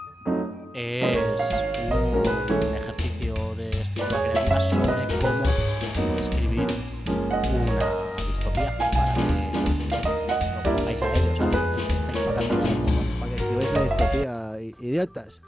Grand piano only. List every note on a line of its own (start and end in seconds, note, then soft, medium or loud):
0.00 0.97 D#6 medium
0.25 0.38 F2 medium
0.25 0.38 F#3 medium
0.25 0.38 A3 medium
0.25 0.38 C4 medium
0.25 0.39 D#4 medium
1.01 1.13 F3 medium
1.01 1.13 G#3 medium
1.01 1.13 A#3 medium
1.01 1.13 C#4 medium
1.01 1.15 C5 medium
1.01 1.14 D#5 medium
1.15 1.37 A#4 medium
1.15 1.39 C#5 medium
1.39 1.51 C#5 medium
1.39 1.51 F5 medium
1.53 1.87 C#5 medium
1.53 1.86 F5 medium
1.91 2.12 A#4 medium
1.91 2.14 D#5 medium
2.12 2.24 F3 medium
2.12 2.24 G#3 soft
2.12 2.24 A#3 medium
2.12 2.25 C#4 medium
2.12 2.26 F#4 medium
2.12 2.26 A#4 medium
2.27 2.49 G#4 medium
2.27 2.50 B4 medium
2.49 2.61 E3 medium
2.49 2.61 G#3 medium
2.49 2.62 A3 medium
2.49 2.61 C#4 medium
2.49 2.97 A4 medium
2.49 2.96 C#5 medium
3.99 4.12 B4 medium
3.99 4.12 D5 medium
4.12 4.34 G#4 medium
4.12 4.36 C#5 medium
4.36 4.42 C#5 medium
4.36 4.41 E5 medium
4.51 4.84 C#5 medium
4.51 4.87 E5 medium
4.72 4.84 F#3 medium
4.72 4.84 G#3 medium
4.72 4.84 B3 medium
4.72 4.84 C#4 medium
4.88 5.08 B4 medium
4.88 5.10 D#5 medium
5.11 5.17 F#4 medium
5.11 5.16 A#4 medium
5.24 5.45 G#4 medium
5.24 5.45 B4 medium
5.47 5.94 G#4 medium
5.47 5.93 C#5 medium
5.96 6.33 F#3 medium
5.96 6.33 A#3 medium
5.96 6.34 B3 medium
5.96 6.34 D#4 medium
6.57 6.69 F3 medium
6.57 6.69 A#3 medium
6.57 6.69 B3 medium
6.57 6.70 C#4 medium
7.07 7.63 F3 medium
7.07 7.63 G#3 medium
7.07 7.64 A#3 medium
7.07 7.63 C#4 medium
7.31 7.67 D#5 medium
7.31 7.65 F#5 medium
7.68 7.82 A#4 medium
7.68 7.82 C#5 medium
7.81 8.53 A#4 medium
7.81 8.51 D#5 medium
8.57 8.80 D5 medium
8.57 8.80 F5 medium
8.80 8.87 F5 medium
8.80 8.85 G#5 loud
8.95 9.65 F5 medium
8.95 9.64 G#5 medium
9.16 9.28 F3 medium
9.16 9.28 G#3 medium
9.16 9.29 B3 medium
9.16 9.29 D4 medium
9.54 9.66 F3 medium
9.54 9.66 G#3 medium
9.54 9.66 B3 medium
9.54 9.66 D4 medium
9.92 9.98 D5 medium
9.92 9.97 F5 medium
10.05 10.28 A#4 medium
10.05 10.29 D#5 medium
10.29 10.64 D#5 medium
10.29 10.63 F#5 loud
10.65 10.77 G3 medium
10.65 10.78 A#3 medium
10.65 10.78 D4 medium
10.65 10.78 E4 medium
10.65 11.00 A#4 medium
10.65 11.03 D5 medium
11.02 11.50 A4 medium
11.02 11.49 C5 medium
11.39 11.51 G#3 medium
11.39 11.52 B3 medium
11.39 11.52 D#4 medium
11.39 11.52 F4 medium
11.54 12.11 G#4 medium
11.54 12.16 B4 medium
12.15 12.27 A#4 medium
12.15 12.28 C#5 medium
12.29 12.86 A#4 medium
12.29 12.84 D5 medium
12.50 12.98 G#3 medium
12.50 12.98 B3 medium
12.50 12.98 D4 medium
12.50 12.99 F4 medium
13.39 13.61 F#4 medium
13.39 13.61 A#4 medium
13.64 13.76 A#4 medium
13.64 13.77 C#5 medium
13.76 13.82 A#4 medium
13.76 13.81 D#5 medium
13.91 13.99 E5 medium
14.01 14.24 C#5 medium
14.01 14.24 F5 medium